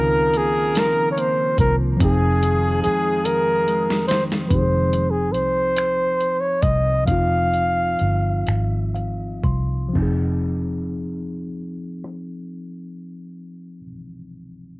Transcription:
Already playing: C#2 C#3 D#3 F3 G#3 C4 D#4 F4 A#4
0.34 A#3 G#4, closed hi-hat
0.75 F3 A#4, snare, closed hi-hat
1.11 C#5
1.17 A#3 C5, closed hi-hat
1.58 C2 F3 A#4, kick, closed hi-hat
1.97 F2 F3 C4 D#4 G#4, kick, closed hi-hat
2.01 F1 D#4 G#4
2.42 D#3, closed hi-hat
2.83 G#3 G#4, muted fingered electric bass stroke, closed hi-hat
3.25 D#3 A#4, closed hi-hat
3.67 G#3, closed hi-hat
3.90 snare
4.08 D#3 C5, snare, closed hi-hat
4.32 snare
4.48 F1 F3 C4 C5, kick, closed hi-hat
4.52 D#4 G4
4.61 G#4
4.93 closed hi-hat
5.11 G#4
5.32 C2 C5, closed hi-hat
5.77 finger snap, closed hi-hat
6.20 closed hi-hat
6.40 C#5
6.62 C2 D#5, kick, closed hi-hat
7.05 F1 F3 C4 F5, kick, closed hi-hat
7.10 D#4 F4
7.54 closed hi-hat
7.99 G1, closed hi-hat
8.47 G#1, finger snap, closed hi-hat
8.95 F5, closed hi-hat
9.44 C2 C6, kick, closed hi-hat
9.88 F3
9.93 F1 C4, kick, crash
9.98 D#4
10.02 G#4
12.04 cross-stick

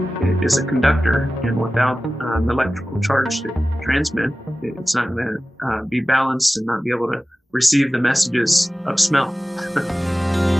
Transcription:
0.22 F#2
0.53 C#3
0.83 D#2
1.13 C#3
1.44 A#2
1.74 A#2
2.04 D#3
2.35 D#2
2.65 F#2
2.95 G#2
3.26 A#3
3.56 D#2
3.86 D#2
4.17 A#2
4.47 D#3
4.77 F#3
5.08 F#2
5.38 C#3
5.68 D#2
5.98 C#3
6.29 A#2
6.59 A#2
6.89 D#3
7.20 D#2
7.50 F#3
7.80 D#3
8.10 C#3

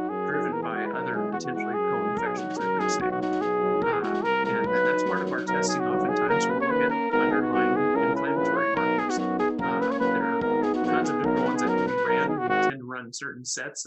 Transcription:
Already playing: F#4
0.09 F#2 G#4
0.29 F#3 D#4 G#4
0.50 E2 A#4
0.63 G#4
0.71 G#3 E4 F#4
0.86 B4
0.92 B1 A#4
1.12 G#3 E4 G#4
1.33 E2 F#4
1.45 F#4
1.53 G#3 E4 F#4
1.74 F#2 G#4
1.94 G#3 E4
2.15 B1 A#4, kick
2.26 G#4
2.36 F#3 D#4 F#4, snare
2.49 snare
2.57 F#2 A#4, snare
2.77 F#3 D#4 G#4, snare
2.82 G#4
2.99 B1 F#4, kick
3.10 F#4
3.18 F#3 D#4 F#4, snare
3.22 F#4
3.32 snare
3.40 B1 G#4, snare
3.59 F#3 D#4
3.80 E2 A#4, kick
3.92 G#4
4.01 G#3 E4 F#4, snare
4.13 snare
4.22 C2 A#4, snare
4.43 G#3 E4 A#4, snare
4.64 B1 B4, kick
4.75 snare
4.84 F#3 D#4, snare
5.05 F#2, snare
5.16 snare
5.25 F#3 D#4, snare
5.37 snare
5.46 B1 F#3 D#4 A#4
5.68 G#4
5.79 F#4
5.88 G1 F#4
6.09 G#4
6.27 F#1 A#3 C#4 A#4
6.50 B4
6.61 C#5
6.70 D#2 B4
6.90 A#4
7.11 G#1 B3 D#4 A#4
7.32 G#4
7.42 F#4
7.52 C2 F#4
7.56 F#4
7.76 G#4
7.93 C#2 C#4 E4 A#4
8.16 B4
8.26 A#4
8.36 A#1 B4
8.57 C#5
8.75 B1 B3 D#4 A#4, kick
8.97 G#4, snare
9.08 F#4, snare
9.16 F#2 F#4, snare
9.20 F#4
9.38 G#4, snare
9.58 F#1 A#3 C#4 A#4, kick
9.81 B4, snare
9.90 C#5, snare
9.99 F#1 B4, snare
10.21 A#4
10.40 G#1 B3 D#4 A#4, kick
10.62 G#4, snare
10.73 F#4, snare
10.81 A#1 F#4, snare
10.87 F#4
11.03 G#4, snare
11.21 B1 B3 D#4 A#4, kick
11.25 A#4
11.36 snare
11.44 B4, snare
11.54 G#4
11.64 F#2 A#4, snare
11.68 A#4
11.77 snare
11.86 B4, snare
11.97 snare
12.05 B1 A#4
12.26 B3 D#4 G#4
12.38 F#4
12.46 G#1 F#4
12.66 B3 D#4

